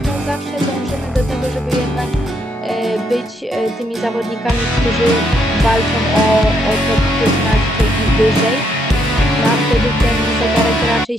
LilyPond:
<<
  \new Staff \with { instrumentName = "Lead electric guitar" } { \time 4/4 \key b \minor \tempo 4 = 109 r1 | r1 | \key e \mixolydian <b b'>8 <cis' cis''>8 <b b'>8 <cis' cis''>8 <d' d''>8. <e' e''>4 <cis' cis''>16 | <cis' cis''>4 r2. |
<b b'>8 <cis' cis''>8 <b b'>8 <cis' cis''>8 <d' d''>8. <e' e''>4 <fis' fis''>16 | }
  \new Staff \with { instrumentName = "Steel-string acoustic guitar" } { \time 4/4 \key b \minor <g, d g b d' g'>8. <g b d' g'>16 <g, d g b d' g'>16 <g b d' g'>16 <g b d' g'>8. <g b d' g'>16 <g b d' g'>8 <g, d g b d' g'>8 <g b d' g'>8 | <b, fis a dis' fis'>8. <a dis' fis'>16 <b, fis a dis' fis'>16 <a dis' fis'>16 <fis a dis' fis'>8. <a dis' fis'>16 <fis a dis' fis'>8 <b, fis a dis' fis'>8 <fis a dis' fis'>8 | \key e \mixolydian r1 | r1 |
r1 | }
  \new Staff \with { instrumentName = "Distorted electric guitar" } { \clef bass \time 4/4 \key b \minor r1 | r1 | \key e \mixolydian <e gis b e'>8 <e gis b e'>8 <e gis b e'>8 <e gis b e'>8 <e gis b e'>8 <e gis b e'>8 <e gis b e'>8 <fis, cis fis a cis'>8 | <fis, cis fis a cis'>8 <fis, cis fis a cis'>8 <fis, cis fis a cis'>8 <fis, cis fis a cis'>8 <fis, cis fis a cis'>8 <fis, cis fis a cis'>8 <fis, cis fis a cis'>8 <fis, cis fis a cis'>8 |
<d fis a d'>8 <d fis a d'>8 <d fis a d'>8 <d fis a d'>8 <d fis a d'>8 <d fis a d'>8 <d fis a d'>8 <d fis a d'>8 | }
  \new Staff \with { instrumentName = "Distorted electric guitar" } { \clef bass \time 4/4 \key b \minor r1 | r1 | \key e \mixolydian <e, b, e>8 <e, b, e>8 <e, b, e>8 <e, b, e>8 <e, b, e>8 <e, b, e>8 <e, b, e>8 <fis, cis fis>8 | <fis, cis fis>8 <fis, cis fis>8 <fis, cis fis>8 <fis, cis fis>8 <fis, cis fis>8 <fis, cis fis>8 <fis, cis fis>8 <fis, cis fis>8 |
<d a d'>8 <d a d'>8 <d a d'>8 <d a d'>8 <d a d'>8 <d a d'>8 <d a d'>8 <d a d'>8 | }
  \new Staff \with { instrumentName = "Picked electric bass" } { \clef bass \time 4/4 \key b \minor g,,8 r4 e,,8 d,4.~ d,16 g,,16 | r1 | \key e \mixolydian e,,8 e,4 e,,8 e,,4. fis,,8~ | fis,,8 fis,,4 cis,16 r16 fis,,8 fis,,8 r4 |
d,8 d4 d,8 d,4. d,8 | }
  \new DrumStaff \with { instrumentName = "Drums" } \drummode { \time 4/4 <hho bd>8 hho8 <hho sn>8 hho8 <hho bd>8 hho8 <hho sn>8 hho16 bd16 | r4 r4 r4 r4 | <cymc bd>8 bd8 <hho sn>8 bd8 <hho bd>4 <hho sn>8 bd8 | hho8 bd8 <hho sn>8 bd8 <hho bd>8 bd8 <hho sn>4 |
<hho bd>8 bd8 <hho sn>8 bd8 <hho bd>4 <hho sn>4 | }
>>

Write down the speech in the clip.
no, zawsze dążymy do tego, żeby jednak e, być e, tymi zawodnikami, którzy walczą o, o top 15 i wyżej. No a wtedy ten zegarek raczej